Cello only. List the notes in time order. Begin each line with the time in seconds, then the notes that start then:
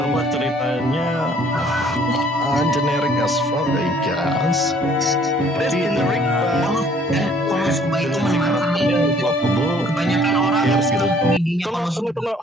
0.12 B2
0.79 B2
1.38 B2
1.95 B2
2.52 B2
3.08 B2
3.66 C#3
4.24 C#3
4.82 C#3
5.39 C#3
5.96 C#3
6.53 C#3
7.09 C#3
7.66 C#3
8.22 B2
8.80 B2
9.43 B2
10.07 B2
10.66 B2
11.23 B2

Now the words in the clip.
apa ceritanya uh, generic as fuck I guess tapi but Dan Konosuba itu dengan si menang karena karakternya itu. lovable Kebanyakan orang cares gitu. tunggu, tunggu, tunggu.